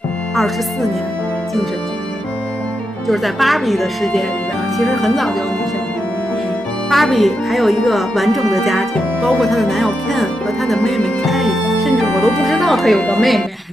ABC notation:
X:1
M:3/4
L:1/16
Q:1/4=82
K:F
V:1 name="Violin"
f4 e4 d4 | c3 B A4 f4 | g4 f4 e4 | d3 c B4 g4 |
e4 d4 c4 | a4 g4 f4 |]
V:2 name="Cello"
F4 E4 D4 | C3 B, A,4 F4 | G4 F4 E4 | D3 C B,4 G4 |
E4 D4 C4 | A4 G4 F4 |]
V:3 name="Grand piano"
F,,2 A,2 C2 A,2 A2 A,2 | A,,2 A,2 C2 A,2 F2 A,2 | G,,2 B,2 D2 B,2 F2 B,2 | B,,2 B,2 D2 B,2 G2 B,2 |
E,,2 B,2 C2 B,2 G2 B,2 | F,,2 A,2 C2 A,2 F2 A,2 |]
V:4 name="Viola"
A,4 G,2 F,2 F,2 G,2 | A,4 F,2 G,2 A,2 C2 | B,2 A,6 G,4 | G,4 B,2 A,2 G,2 B,2 |
C8 A,2 G,2 | C2 A,2 D4 C2 C2 |]